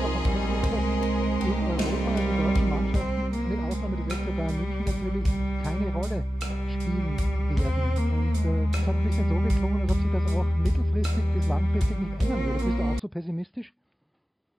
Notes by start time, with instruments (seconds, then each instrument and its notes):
Already playing: sub bass C2, cello F3, grand piano C4 G#4 A#4 C5, violin section G#4, string section A#4 D#5 A#5 C6
0.06 grand piano D#4
0.25 sub bass A#1, cello G3, grand piano C4, kick, ride
0.44 grand piano G#3
0.63 sub bass C2, cello G#3, grand piano C4, kick, ride
0.82 grand piano A#4
1.01 grand piano C4, ride
1.20 grand piano C5
1.40 sub bass C2, grand piano C4, violin section G4, ride
1.60 grand piano D#4
1.78 cello G3, grand piano C4, violin section F4, snare, ride
2.17 grand piano C4, ride
2.37 grand piano A#4
2.55 sub bass A#1, grand piano C4, violin section D#4, kick, ride
2.75 grand piano G#4
2.94 sub bass C2, cello C4, kick, closed hi-hat
3.32 cello A#3, closed hi-hat
3.71 cello G#3, closed hi-hat
4.09 cello G3, cross-stick, closed hi-hat
4.49 closed hi-hat
4.87 sub bass A#1, kick, closed hi-hat
5.24 sub bass C2, cello G3, kick, closed hi-hat
5.64 closed hi-hat
6.03 closed hi-hat
6.41 cello G3, cross-stick, closed hi-hat
6.80 closed hi-hat
7.18 sub bass C#2, kick, closed hi-hat
7.57 sub bass D#2, cello C4, kick, closed hi-hat
7.96 cello A#3, closed hi-hat
8.34 cello G#3, closed hi-hat
8.73 cello G3, cross-stick, closed hi-hat
9.12 closed hi-hat
9.50 sub bass C#2, kick, closed hi-hat
9.89 sub bass D#2, cello G3, kick, closed hi-hat
10.28 closed hi-hat
10.65 kick, closed hi-hat
11.04 cello G3, cross-stick, closed hi-hat
11.42 closed hi-hat
11.81 sub bass G#1, kick, closed hi-hat
12.20 sub bass A#1, grand piano A#3, cello C4, string section A#4 F5 C#6, kick, closed hi-hat
12.39 grand piano F4
12.58 grand piano A#3, closed hi-hat
12.62 cello A#3
12.77 grand piano F4
12.96 grand piano A#3